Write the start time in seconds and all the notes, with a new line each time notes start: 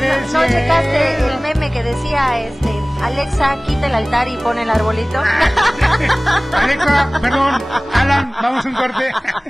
Already playing: B1 G#3 B3 D4 F#4 C#5
0.13 D4 F#4 G#4 B4, ride
0.48 G#1 D4 F#4 G#4 D5, snare, ride
0.53 G#4
0.84 D4 E4 F#4 G#4 B4, ride
1.19 D4 F#4 G#4 C#5, kick, ride
1.55 B1 F#3 G#3 B3 D4 F#4 G#4 B4, kick, ride
1.91 D4 F#4 G#4 B4 B5, ride
2.26 D4 F#4 G#4 B4, ride
2.61 C#2 D4 F#4 G#4 B4 B5, snare, ride
2.96 D4 F#4 G#4 B4, ride
3.01 G5
3.32 D4 F#4 G#4 D5, kick, ride
3.36 E5
3.66 D2 D4 F#4 G#4 B4, kick, ride
3.72 G5
4.01 D4 F#4 G#4 B4, ride
4.07 E5
4.36 D4 F#4 G#4 B4, ride
4.42 D5
4.72 E2 D4 F#4 G#4 B4, ride
4.77 B4, snare
5.09 D4 F#4 G#4 B4, ride
5.13 D5
5.44 D4 F#4 G#4 B4, kick, ride
5.49 B4
5.80 B1 C#4 D#4 F#4 A4 C#5, kick, ride
6.15 D#4 F#4 A4 B4, ride
6.52 D#4 F#4 A4 C#5, ride
6.88 D#2 D#4 F#4 A4 C#5, snare, ride
7.24 D#4 F#4 A4 C#5, ride
7.59 D#4 F#4 A4 C#5, ride
7.94 F#2 D#4 F#4 A4 C#5, kick, ride